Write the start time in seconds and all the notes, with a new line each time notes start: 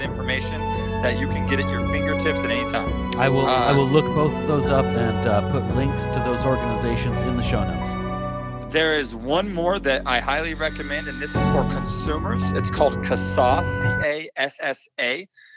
Already playing: A4 A5
0.04 F#1 F#2 A3 A4 A5, taiko
0.43 B4
0.75 C#5, taiko
1.13 B4
1.29 taiko
1.47 C#4 A4 C#5 C#6 E6
1.82 C#5, taiko
2.18 B4
2.53 A4
2.87 F#1 F#2 B3 F#4 B4 B5, taiko
3.57 taiko
4.11 taiko
4.28 A3 A4 A5
4.62 F#3 F#4 F#5 F#6, taiko
5.68 F#1 B1 B2 G#3 G#4 B4 G#5, taiko
6.40 taiko
6.93 taiko
7.10 F#3 F#4 D5 F#5 A6
7.46 C#5, taiko
7.81 D5 B5 B6
8.52 F#1, cymbal swell
10.66 D4
11.35 F#1 F#2 F#3 A3 C#4 F#4 A4 F#5 A5, taiko, impact
11.70 C#4 F#5 A5
11.88 taiko low-mid
12.06 F#1 F#2 C#4 F#5 A5, taiko
12.42 C#4 F#5 A5 A6
12.60 taiko low-mid
12.76 F#1 F#2 F#3 A3 C#4 A4 B4 F#5 A5, taiko
12.95 taiko low-mid
13.11 C#4 F#5 A5
13.47 F#1 F#2 C#4 F#5 A5, taiko
13.66 taiko low-mid
13.81 C#4 F#5 A5 B6, taiko low-mid